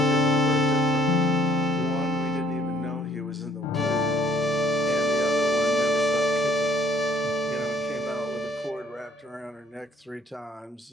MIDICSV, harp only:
0, 0, Header, 1, 2, 480
1, 0, Start_track
1, 0, Key_signature, -1, "minor"
1, 0, Tempo, 500000
1, 10061, End_track
2, 0, Start_track
2, 0, Title_t, "Harp"
2, 0, Program_c, 0, 46
2, 0, Note_on_c, 0, 38, 57
2, 0, Note_on_c, 0, 50, 44
2, 1027, Note_on_c, 0, 53, 48
2, 2725, Note_off_c, 0, 38, 0
2, 3481, Note_on_c, 0, 38, 41
2, 3533, Note_on_c, 0, 45, 39
2, 3572, Note_off_c, 0, 50, 0
2, 3583, Note_on_c, 0, 50, 41
2, 3632, Note_on_c, 0, 57, 39
2, 3650, Note_off_c, 0, 53, 0
2, 3681, Note_on_c, 0, 65, 37
2, 3731, Note_on_c, 0, 72, 45
2, 8183, Note_off_c, 0, 38, 0
2, 8235, Note_off_c, 0, 45, 0
2, 8285, Note_off_c, 0, 50, 0
2, 8334, Note_off_c, 0, 57, 0
2, 8383, Note_off_c, 0, 65, 0
2, 8433, Note_off_c, 0, 72, 0
2, 10061, End_track
0, 0, End_of_file